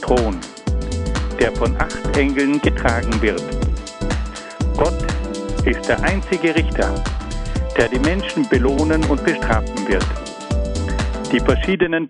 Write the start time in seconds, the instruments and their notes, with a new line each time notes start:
Already playing: string section A4, analog synth pad E6
0.07 fm bass G1, tine electric piano A3 C4 G4 B4, closed hi-hat, high conga, low conga, cabasa
0.13 string section E5
0.18 kick, snare, clap, closed hi-hat, cabasa, shaker
0.32 closed hi-hat, high bongo, cabasa
0.42 clap, open hi-hat, cabasa, shaker
0.57 closed hi-hat, cabasa
0.66 tine electric piano A3 C4 G4 B4, kick, closed hi-hat, high conga, cabasa, shaker
0.81 fm bass A1, snare, closed hi-hat, high bongo, cabasa
0.92 fm bass E2, open hi-hat, cabasa, shaker
1.06 fm bass A1, closed hi-hat, low conga, cabasa
1.16 kick, snare, clap, closed hi-hat, high bongo, cabasa, shaker
1.30 tine electric piano A3 C4 G4 B4, closed hi-hat, high conga, cabasa
1.41 open hi-hat, cabasa, shaker
1.55 fm bass G1, snare, closed hi-hat, cabasa
1.65 fm bass A1, kick, closed hi-hat, high bongo, cabasa, shaker
1.80 closed hi-hat, cabasa
1.90 open hi-hat, cabasa, shaker
2.04 fm bass G1, tine electric piano A3 C4 G4 B4, closed hi-hat, high bongo, high conga, low conga, cabasa
2.14 kick, snare, clap, closed hi-hat, cabasa, shaker
2.29 snare, closed hi-hat, cabasa
2.39 open hi-hat, cabasa, shaker
2.53 snare, closed hi-hat, high bongo, cabasa
2.63 tine electric piano A3 C4 G4 B4, kick, closed hi-hat, high conga, cabasa, shaker
2.78 fm bass A1, closed hi-hat, cabasa
2.88 fm bass E2, open hi-hat, high bongo, cabasa, shaker
3.03 fm bass A1, closed hi-hat, cabasa
3.13 kick, snare, clap, closed hi-hat, cabasa, shaker
3.27 tine electric piano A3 C4 G4 B4, clap, closed hi-hat, high conga, cabasa
3.38 open hi-hat, high bongo, low conga, cabasa, shaker
3.52 fm bass G1, closed hi-hat, cabasa
3.62 fm bass E1, string section E4, kick, closed hi-hat, cabasa, shaker
3.77 snare, closed hi-hat, high bongo, cabasa
3.87 open hi-hat, cabasa, shaker
4.01 fm bass D1, tine electric piano G3 D4 E4 B4, closed hi-hat, high conga, low conga, cabasa
4.07 string section B4, snare, clap
4.11 kick, closed hi-hat, cabasa, shaker
4.25 closed hi-hat, high bongo, cabasa
4.36 clap, open hi-hat, cabasa, shaker
4.50 closed hi-hat, cabasa
4.60 tine electric piano G3 D4 E4 B4, kick, closed hi-hat, high bongo, high conga, cabasa, shaker
4.75 fm bass E1, snare, closed hi-hat, cabasa
4.85 fm bass B1, open hi-hat, cabasa, shaker
4.99 fm bass E1, closed hi-hat, low conga, cabasa
5.09 kick, snare, clap, closed hi-hat, high bongo, cabasa, shaker
5.24 tine electric piano G3 D4 E4 B4, closed hi-hat, high conga, cabasa
5.34 open hi-hat, cabasa, shaker
5.40 string section G5
5.49 fm bass D1, snare, closed hi-hat, high bongo, cabasa
5.57 fm bass E1, kick, closed hi-hat, cabasa, shaker
5.73 closed hi-hat, cabasa
5.83 open hi-hat, cabasa, shaker
5.98 fm bass D1, tine electric piano G3 D4 E4 B4, closed hi-hat, high bongo, high conga, low conga, cabasa
6.08 kick, snare, clap, closed hi-hat, cabasa, shaker
6.22 snare, closed hi-hat, cabasa
6.32 open hi-hat, high bongo, cabasa, shaker
6.47 snare, closed hi-hat, cabasa
6.57 tine electric piano G3 D4 E4 B4, kick, closed hi-hat, high conga, cabasa, shaker
6.72 fm bass E1, closed hi-hat, cabasa
6.82 fm bass B1, tine electric piano G3 D4 E4 B4, open hi-hat, high bongo, cabasa, shaker
6.96 fm bass E1, closed hi-hat, cabasa
7.06 kick, snare, clap, closed hi-hat, cabasa, shaker
7.21 fm bass B1, clap, closed hi-hat, high bongo, high conga, cabasa
7.31 fm bass D1, open hi-hat, low conga, cabasa, shaker
7.45 fm bass D1, snare, closed hi-hat, cabasa
7.55 fm bass A1, string section A4, synth pluck C5, analog synth pad E6, kick, closed hi-hat, cabasa, shaker
7.70 snare, closed hi-hat, cabasa
7.80 cross-stick, open hi-hat, high bongo, cabasa, shaker
7.94 fm bass G1, tine electric piano A3 C4 G4 B4, synth pluck C5, cross-stick, closed hi-hat, high conga, low conga, cabasa
8.05 kick, snare, clap, closed hi-hat, cabasa, shaker
8.19 synth pluck C5, closed hi-hat, high bongo, cabasa
8.29 clap, open hi-hat, cabasa, shaker
8.44 closed hi-hat, cabasa
8.53 tine electric piano A3 C4 G4 B4, kick, closed hi-hat, high conga, cabasa, shaker
8.68 fm bass A1, snare, closed hi-hat, high bongo, cabasa
8.78 fm bass E2, open hi-hat, cabasa, shaker
8.93 fm bass A1, closed hi-hat, low conga, cabasa
9.03 kick, snare, clap, closed hi-hat, high bongo, cabasa, shaker
9.17 tine electric piano A3 C4 G4 B4, synth pluck E5, closed hi-hat, high conga, cabasa
9.28 open hi-hat, cabasa, shaker
9.42 fm bass G1, snare, closed hi-hat, cabasa
9.52 fm bass A1, kick, closed hi-hat, high bongo, cabasa, shaker
9.67 closed hi-hat, cabasa
9.77 cross-stick, open hi-hat, cabasa, shaker
9.91 fm bass G1, tine electric piano A3 C4 G4 B4, cross-stick, closed hi-hat, high bongo, high conga, low conga, cabasa
10.01 kick, snare, clap, closed hi-hat, cabasa, shaker
10.16 synth pluck D5, snare, closed hi-hat, cabasa
10.26 open hi-hat, cabasa, shaker
10.40 snare, closed hi-hat, high bongo, cabasa
10.50 tine electric piano A3 C4 G4 B4, synth pluck D5, kick, closed hi-hat, high conga, cabasa, shaker
10.65 fm bass A1, closed hi-hat, cabasa
10.75 fm bass E2, open hi-hat, high bongo, cabasa, shaker
10.90 fm bass A1, closed hi-hat, cabasa
11.00 kick, snare, clap, closed hi-hat, cabasa, shaker
11.14 tine electric piano A3 C4 G4 B4, synth pluck E5, clap, closed hi-hat, high conga, cabasa
11.24 open hi-hat, high bongo, low conga, cabasa, shaker
11.39 fm bass G1, closed hi-hat, cabasa
11.49 fm bass E1, string section E4, synth pluck E5, kick, closed hi-hat, cabasa, shaker
11.64 string section B4, snare, closed hi-hat, high bongo, cabasa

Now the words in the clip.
Thron, der von acht Engeln getragen wird. Gott ist der einzige Richter, der die Menschen belohnen und bestrafen wird. Die verschiedenen